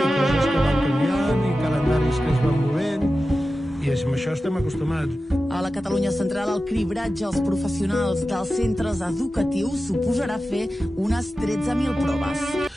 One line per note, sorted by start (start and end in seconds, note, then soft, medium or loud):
0.00 1.24 G3 medium
0.00 3.27 A3 medium
0.00 1.27 C#4 medium
0.00 1.27 C#4 loud
0.00 0.32 F#4 medium
0.29 0.40 A1 medium
0.43 0.66 E4 medium
0.57 0.79 G1 medium
0.72 0.95 D4 medium
1.01 1.24 C#4 medium
1.15 1.25 F#2 medium
1.28 1.72 B1 medium
1.28 3.29 D#3 medium
1.28 2.97 B3 medium
1.28 3.29 B3 medium
1.28 1.52 A4 medium
1.58 1.81 D#4 medium
1.86 2.19 B1 medium
1.86 2.34 F#4 medium
2.30 2.41 B2 medium
2.43 2.65 B1 medium
2.43 2.68 E4 medium
2.73 2.97 D#4 medium
3.01 3.23 D#2 medium
3.01 3.25 C#4 medium
3.29 4.18 E2 medium
3.29 3.78 C#4 medium
3.87 4.11 B3 medium
4.16 4.40 B3 medium
4.44 4.68 F#4 medium
4.59 4.70 A2 medium
4.74 4.85 E2 medium
4.74 4.98 E4 medium
4.88 5.10 E2 medium
5.02 5.27 E4 medium
5.30 6.19 E2 medium
5.30 5.79 C#4 medium
5.90 6.14 B3 medium
6.19 6.43 B3 medium
6.47 6.71 F#4 medium
6.76 6.87 E2 medium
6.76 7.01 E4 medium
7.04 7.16 E2 medium
7.04 7.29 E4 medium
7.33 8.22 E2 loud
7.33 7.82 C#4 medium
7.93 8.16 B3 medium
8.21 8.45 B3 medium
8.50 8.74 F#4 medium
8.63 8.74 A2 medium
8.78 8.89 E2 medium
8.78 9.02 E4 medium
8.92 9.14 E2 medium
9.08 9.32 E4 medium
9.36 10.24 E2 medium
9.36 9.85 C#4 medium
9.94 10.18 B3 medium
10.24 10.47 B3 medium
10.52 10.76 F#4 medium
10.80 10.91 E2 medium
10.80 11.04 E4 medium
11.09 11.21 E2 medium
11.09 11.33 E4 medium
11.37 12.26 D2 medium
11.37 11.86 D4 medium
11.37 12.67 D4 medium
11.97 12.20 C#4 medium
12.25 12.48 C#4 medium
12.54 12.67 F#4 medium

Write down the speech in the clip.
I coses que van canviant, i calendaris que es van movent, i amb això estem acostumats. A la Catalunya Central, el cribratge als professionals dels centres educatius suposarà fer unes 13.000 proves.